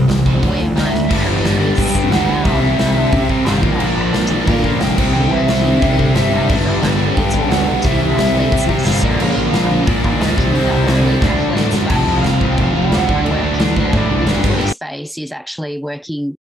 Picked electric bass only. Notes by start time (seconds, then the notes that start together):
0.09 C2
0.26 C2
0.43 D2
0.59 D2
0.76 D2
0.93 D2
1.11 G1
1.27 G1
1.45 G1
1.78 G2
1.95 G2
2.12 D2
2.28 D2
2.45 C2
2.62 C2
2.78 C2
3.13 C3
3.29 C3
3.46 G1
3.63 A#1
3.80 A#1
3.97 A#1
4.14 A#1
4.48 A#2
4.64 A#2
4.81 F1
4.98 C2
5.15 C2
5.32 C2
5.49 C2
5.82 C3
5.99 C3
6.15 G1
6.31 G2
6.50 G1
6.65 G1
6.83 G1
7.17 G2
7.34 G2
7.50 D2
7.67 B1
7.84 C2
8.01 C2
8.18 C2
8.52 C3
8.69 C3
8.85 G1
9.03 A#1
9.20 A#1
9.37 A#1
9.53 A#1
9.88 A#2
10.04 A#2
10.20 D2
10.38 C2
10.54 C2
10.70 C2
10.87 C2
11.22 D2
11.38 D3
11.54 A1
11.72 F#2
11.90 F1
12.06 C2
12.23 F1
12.41 C2
12.58 F1
12.75 F1
12.92 D2
13.09 D2
13.25 D2
13.43 D2
13.59 D2
13.76 D2
13.93 A2
14.10 C2
14.27 F#1
14.44 G1
14.62 G1